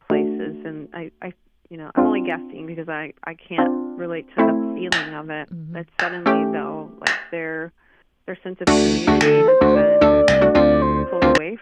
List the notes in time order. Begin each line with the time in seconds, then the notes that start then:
0.10 A3 D4 F#4
1.97 C4 D4 F4
3.58 C4 D4 F4
4.38 A3 C4 E4
4.92 finger snap
6.00 finger snap
6.26 A3 C#4 G4
7.07 finger snap
8.67 D2 A3 D4 F#4, crash
9.07 D2 A3 D4 F#4
9.21 D3 A4, finger snap
9.48 C5
9.61 D2 A3 D4 F#4
9.75 D5
10.01 D2 A3 D4 A4
10.28 C2, finger snap
10.41 A3 D4 F#4
10.55 D2 C4 D4 F4 D5
10.82 C5
11.09 C5
11.22 D2 C4 D4 F4